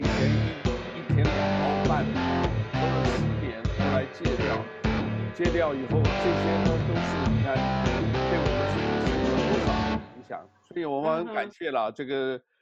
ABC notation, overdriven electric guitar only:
X:1
M:4/4
L:1/16
Q:1/4=100
K:G
V:1 name="Overdriven electric guitar" clef=bass
[D,,A,,] [D,,A,,]2 z4 [D,,A,,] [G,,D,G,]4 [D,,A,,] [D,,A,,] [=F,,C,=F,]2 | [D,,A,,] z [C,G,C]2 [=F,,C,] [D,,A,,]2 z2 [G,,D,] z3 [D,,A,,] z2 | [D,,A,,] [D,,A,,]2 z4 [D,,A,,] [G,,D,G,]4 [D,,A,,] [D,,A,,] [=F,,C,=F,]2 | [D,,A,,] z [C,G,C]2 [=F,,C,] [D,,A,,] [C,G,C]2 [G,,D,G,]2 [D,,A,,D,]2 [C,G,C]2 [D,A,] [D,,A,,] |
[D,,A,,D,A,F]2 z12 z2 |]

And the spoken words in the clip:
以前一。一天两包半呢，抽了十年，后来戒掉，戒掉以后，这些呢都是你看，对我们自己身体多少有影响，所以我们很感谢了这个，